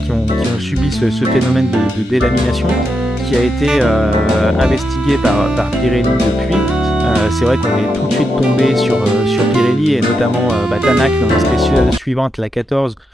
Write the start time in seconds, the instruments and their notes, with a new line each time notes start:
Already playing: tonewheel organ D2
0.28 tonewheel organ F#3 A3 C4 D4 E4, ride
0.44 tonewheel organ F#2, snare, hi-hat pedal, ride
0.76 tenor saxophone C4, kick, ride
0.92 tonewheel organ A2, tenor saxophone A3, ride
1.25 tonewheel organ F#3 A3 C4 D4 E4, tenor saxophone C4, ride
1.39 tonewheel organ F#2, tenor saxophone C4, snare, hi-hat pedal, ride
1.73 hollow-body jazz guitar G3 B3 F4 A4, tenor saxophone D4, ride
1.88 tonewheel organ G2, ride
2.20 tonewheel organ G3 A3 B3 D4 F4, kick, ride
2.36 tonewheel organ D2, snare, hi-hat pedal, ride
2.69 hollow-body jazz guitar G3 B3 F4 A4, tenor saxophone C4, ride
2.85 tonewheel organ B1, tenor saxophone B3, ride
3.17 tenor saxophone C4, ride
3.32 tonewheel organ C2, tenor saxophone C4, snare, hi-hat pedal, ride
3.64 tenor saxophone D4, ride
3.80 tonewheel organ D2, hollow-body jazz guitar D3 F#3 C4 E4, ride
4.12 tonewheel organ F#3 A3 C4 D4 E4, ride
4.27 tonewheel organ E2, snare, hi-hat pedal, ride
4.61 tenor saxophone D4, kick, ride
4.76 tonewheel organ C2, tenor saxophone E4, ride
5.09 snare, ride
5.23 tonewheel organ B1, hollow-body jazz guitar D3 F#3 C4 E4, snare, hi-hat pedal, ride
5.28 tenor saxophone D4
5.57 ride
5.72 tonewheel organ A1, hollow-body jazz guitar G3 C4 E4, tenor saxophone C4, ride
6.04 tonewheel organ G3 A3 C4 E4, ride
6.20 tonewheel organ C2, snare, hi-hat pedal, ride
6.52 hollow-body jazz guitar D3 F#3 C4 E4, tenor saxophone E4, ride
6.67 tonewheel organ D2, tenor saxophone F#4, ride
7.00 ride
7.15 tonewheel organ E2, tenor saxophone E4, snare, hi-hat pedal, ride
7.46 ride
7.62 tonewheel organ G2 G3 A3 B3 D4 F4, tenor saxophone D4, ride
7.94 ride
8.09 tonewheel organ C3, snare, hi-hat pedal, ride
8.43 tenor saxophone G4, ride
8.58 tonewheel organ B2, tenor saxophone A4, ride
8.90 ride
9.05 tonewheel organ A2, tenor saxophone G4, snare, hi-hat pedal, ride
9.38 hollow-body jazz guitar F3 B3 D4, snare, ride
9.53 tonewheel organ G#2, tenor saxophone F4, ride
9.86 ride
10.01 tonewheel organ G2 G#3 A#3 B3 D4 F4, snare, hi-hat pedal, ride
10.34 hollow-body jazz guitar F3 B3 D4, ride
10.49 tonewheel organ F2, tenor saxophone F4, ride
10.82 hollow-body jazz guitar F3 B3 D4, tenor saxophone G#4, ride
10.97 tonewheel organ E2, tenor saxophone G4, snare, hi-hat pedal, ride
11.29 hollow-body jazz guitar D3 F#3 C4 E4, tonewheel organ F#3 A3 C4 D4 E4, tenor saxophone F4, snare, ride
11.44 tonewheel organ D2, tenor saxophone F#4, snare, ride
11.76 kick, ride
11.92 tonewheel organ C2, snare, hi-hat pedal, ride